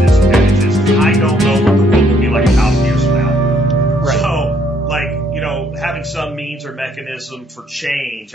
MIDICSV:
0, 0, Header, 1, 5, 480
1, 0, Start_track
1, 0, Key_signature, -3, "minor"
1, 0, Tempo, 530973
1, 547, Time_signature, 4, 2, 24, 8
1, 7529, End_track
2, 0, Start_track
2, 0, Title_t, "Synth keys"
2, 0, Program_c, 0, 88
2, 0, Control_c, 0, 64, 127
2, 0, Note_on_c, 0, 58, 82
2, 0, Note_on_c, 0, 60, 76
2, 0, Note_on_c, 0, 63, 76
2, 0, Note_on_c, 0, 65, 77
2, 0, Note_on_c, 0, 67, 55
2, 0, Note_on_c, 0, 72, 65
2, 0, Note_on_c, 0, 74, 58
2, 0, Note_on_c, 0, 79, 71
2, 68, Note_on_c, 0, 75, 72
2, 73, Note_on_c, 0, 70, 63
2, 193, Note_off_c, 0, 75, 0
2, 196, Note_off_c, 0, 70, 0
2, 200, Note_off_c, 0, 72, 0
2, 200, Note_on_c, 0, 72, 63
2, 204, Note_off_c, 0, 67, 0
2, 204, Note_on_c, 0, 67, 51
2, 295, Note_on_c, 0, 56, 90
2, 302, Note_on_c, 0, 59, 76
2, 307, Note_off_c, 0, 67, 0
2, 307, Note_on_c, 0, 62, 78
2, 312, Note_off_c, 0, 65, 0
2, 312, Note_on_c, 0, 65, 76
2, 318, Note_on_c, 0, 67, 97
2, 319, Note_off_c, 0, 63, 0
2, 320, Control_c, 0, 64, 0
2, 323, Note_off_c, 0, 58, 0
2, 325, Note_off_c, 0, 79, 0
2, 326, Note_off_c, 0, 60, 0
2, 327, Note_off_c, 0, 74, 0
2, 427, Note_off_c, 0, 72, 0
2, 475, Control_c, 0, 64, 127
2, 695, Note_off_c, 0, 56, 0
2, 698, Note_off_c, 0, 59, 0
2, 701, Note_off_c, 0, 62, 0
2, 703, Note_off_c, 0, 65, 0
2, 706, Note_off_c, 0, 67, 0
2, 776, Note_on_c, 0, 56, 78
2, 781, Note_on_c, 0, 59, 75
2, 787, Note_on_c, 0, 62, 73
2, 793, Note_on_c, 0, 65, 73
2, 797, Note_on_c, 0, 68, 93
2, 1175, Note_off_c, 0, 56, 0
2, 1178, Note_off_c, 0, 59, 0
2, 1181, Note_off_c, 0, 62, 0
2, 1184, Note_off_c, 0, 65, 0
2, 1186, Note_off_c, 0, 68, 0
2, 1257, Note_on_c, 0, 56, 81
2, 1264, Note_on_c, 0, 59, 76
2, 1269, Note_on_c, 0, 62, 72
2, 1274, Note_on_c, 0, 65, 78
2, 1280, Note_on_c, 0, 68, 92
2, 1656, Note_off_c, 0, 56, 0
2, 1659, Note_off_c, 0, 59, 0
2, 1662, Note_off_c, 0, 62, 0
2, 1664, Note_off_c, 0, 65, 0
2, 1667, Note_off_c, 0, 68, 0
2, 1737, Note_on_c, 0, 56, 83
2, 1742, Note_on_c, 0, 59, 73
2, 1748, Note_on_c, 0, 62, 75
2, 1753, Note_on_c, 0, 65, 75
2, 1758, Note_on_c, 0, 67, 95
2, 1987, Note_off_c, 0, 62, 0
2, 1990, Note_off_c, 0, 65, 0
2, 1993, Note_off_c, 0, 67, 0
2, 2035, Note_off_c, 0, 56, 0
2, 2037, Note_off_c, 0, 59, 0
2, 2122, Note_on_c, 0, 74, 61
2, 2128, Note_on_c, 0, 68, 51
2, 2186, Note_on_c, 0, 58, 80
2, 2208, Note_on_c, 0, 60, 72
2, 2223, Note_off_c, 0, 74, 0
2, 2226, Note_off_c, 0, 68, 0
2, 2231, Note_on_c, 0, 62, 73
2, 2240, Control_c, 0, 64, 0
2, 2253, Note_on_c, 0, 63, 69
2, 2274, Note_on_c, 0, 67, 87
2, 2333, Control_c, 0, 64, 127
2, 2479, Control_c, 0, 64, 0
2, 2658, Control_c, 0, 64, 127
2, 5636, Note_off_c, 0, 58, 0
2, 5659, Note_off_c, 0, 60, 0
2, 5681, Note_off_c, 0, 62, 0
2, 5703, Note_off_c, 0, 63, 0
2, 5725, Note_off_c, 0, 67, 0
2, 7529, End_track
3, 0, Start_track
3, 0, Title_t, "Analog synth pad"
3, 0, Program_c, 1, 89
3, 0, Note_on_c, 1, 48, 75
3, 0, Note_on_c, 1, 55, 70
3, 0, Note_on_c, 1, 65, 87
3, 290, Note_off_c, 1, 48, 0
3, 290, Note_off_c, 1, 55, 0
3, 308, Note_on_c, 1, 47, 73
3, 308, Note_on_c, 1, 56, 71
3, 2191, Note_off_c, 1, 65, 0
3, 2208, Note_off_c, 1, 47, 0
3, 2208, Note_off_c, 1, 56, 0
3, 2226, Note_on_c, 1, 46, 76
3, 2226, Note_on_c, 1, 51, 69
3, 2227, Note_on_c, 1, 74, 81
3, 5677, Note_off_c, 1, 46, 0
3, 5677, Note_off_c, 1, 51, 0
3, 5677, Note_off_c, 1, 74, 0
3, 7529, End_track
4, 0, Start_track
4, 0, Title_t, "Analog synth bass"
4, 0, Program_c, 2, 38
4, 0, Note_on_c, 2, 41, 93
4, 276, Note_off_c, 2, 41, 0
4, 307, Note_on_c, 2, 43, 103
4, 1471, Note_off_c, 2, 43, 0
4, 1508, Note_on_c, 2, 43, 98
4, 1732, Note_off_c, 2, 43, 0
4, 1747, Note_on_c, 2, 38, 93
4, 2196, Note_off_c, 2, 38, 0
4, 2228, Note_on_c, 2, 36, 95
4, 5678, Note_off_c, 2, 36, 0
4, 7529, End_track
5, 0, Start_track
5, 0, Title_t, "Drums"
5, 67, Note_on_c, 9, 36, 82
5, 69, Note_on_c, 9, 82, 74
5, 158, Note_off_c, 9, 36, 0
5, 159, Note_off_c, 9, 82, 0
5, 197, Note_on_c, 9, 82, 58
5, 201, Note_on_c, 9, 63, 65
5, 287, Note_off_c, 9, 82, 0
5, 292, Note_off_c, 9, 63, 0
5, 306, Note_on_c, 9, 37, 99
5, 307, Note_on_c, 9, 36, 84
5, 308, Note_on_c, 9, 63, 73
5, 308, Note_on_c, 9, 82, 81
5, 397, Note_off_c, 9, 36, 0
5, 397, Note_off_c, 9, 37, 0
5, 398, Note_off_c, 9, 63, 0
5, 398, Note_off_c, 9, 82, 0
5, 439, Note_on_c, 9, 82, 48
5, 529, Note_off_c, 9, 82, 0
5, 546, Note_on_c, 9, 82, 76
5, 636, Note_off_c, 9, 82, 0
5, 676, Note_on_c, 9, 63, 70
5, 679, Note_on_c, 9, 82, 52
5, 767, Note_off_c, 9, 63, 0
5, 769, Note_off_c, 9, 82, 0
5, 785, Note_on_c, 9, 82, 63
5, 787, Note_on_c, 9, 63, 69
5, 876, Note_off_c, 9, 82, 0
5, 877, Note_off_c, 9, 63, 0
5, 916, Note_on_c, 9, 82, 50
5, 917, Note_on_c, 9, 63, 87
5, 1007, Note_off_c, 9, 63, 0
5, 1007, Note_off_c, 9, 82, 0
5, 1029, Note_on_c, 9, 82, 72
5, 1120, Note_off_c, 9, 82, 0
5, 1161, Note_on_c, 9, 82, 49
5, 1252, Note_off_c, 9, 82, 0
5, 1267, Note_on_c, 9, 64, 71
5, 1267, Note_on_c, 9, 82, 98
5, 1358, Note_off_c, 9, 64, 0
5, 1358, Note_off_c, 9, 82, 0
5, 1402, Note_on_c, 9, 63, 76
5, 1406, Note_on_c, 9, 82, 42
5, 1493, Note_off_c, 9, 63, 0
5, 1496, Note_off_c, 9, 82, 0
5, 2227, Note_on_c, 9, 63, 78
5, 2228, Note_on_c, 9, 36, 99
5, 2228, Note_on_c, 9, 49, 86
5, 2317, Note_off_c, 9, 63, 0
5, 2318, Note_off_c, 9, 36, 0
5, 2318, Note_off_c, 9, 49, 0
5, 7529, End_track
0, 0, End_of_file